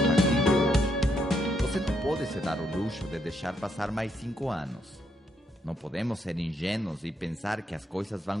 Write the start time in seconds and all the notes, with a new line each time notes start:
Already playing: C#2 C#3 F#3 A#3 C#4 F#4 G#4 C#5
0.05 A#3
0.18 C#2, snare, closed hi-hat, tambourine
0.46 C#2 G#3 A#3 C#4 F#4 G#4 C#5, closed hi-hat
0.74 G#3, kick, closed hi-hat
1.02 C#2, muted clean electric guitar stroke, kick, closed hi-hat
1.16 A#3 C#4 F#4 G#4 C#5, closed hi-hat
1.31 C#2 A#4, snare, closed hi-hat, tambourine
1.45 A#3
1.59 C2, muted clean electric guitar stroke, kick, closed hi-hat
1.74 G#3 C#5
1.87 C#2 C#3 G#3 A#3 C4 D#4 G#4 C5 D#5, kick, closed hi-hat
2.16 C#2, muted clean electric guitar stroke, closed hi-hat
2.30 A#3 C5
2.43 C#2 D#5, snare, closed hi-hat, tambourine
2.72 C#2 G#3 A#3 C4 D#4 G#4 C5, closed hi-hat
2.89 C#5
3.01 G#3 C5, kick, closed hi-hat
3.29 C#2, muted clean electric guitar stroke, closed hi-hat
3.43 A#3 C4 D#4 G#4 A#4 C5, closed hi-hat
3.57 C#2 C5, muted clean electric guitar stroke, snare, closed hi-hat, tambourine
3.72 A#3
3.86 C2 G#3 C#5, kick, closed hi-hat
4.13 C#2 C#3 G#3 C#4 F4 G#4 C#5, kick, closed hi-hat
4.43 C#2, muted clean electric guitar stroke, kick, closed hi-hat
4.57 A#3
4.71 C#2, snare, closed hi-hat, tambourine
4.99 C#2 G#3 F4 G#4 C#5, closed hi-hat
5.28 G#3, kick, closed hi-hat
5.42 closed hi-hat
5.56 C#2, muted clean electric guitar stroke, kick, closed hi-hat
5.70 C#4 F4 G#4 C#5
5.84 C#2, high tom
5.99 A#3
6.13 C2, muted clean electric guitar stroke, mid tom
6.27 G#3, floor tom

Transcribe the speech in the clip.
partir de hoje. Você não pode se dar o luxo de deixar passar mais cinco anos. Não podemos ser ingênuos e pensar que as coisas vão